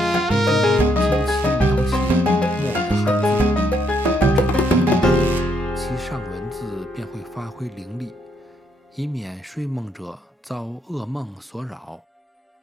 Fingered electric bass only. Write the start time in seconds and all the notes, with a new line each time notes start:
Already playing: F2
0.30 G#2
0.79 C#2
1.60 C2
2.10 F2
2.90 G#2
3.40 C#2
4.21 C2
4.71 F2
5.03 F1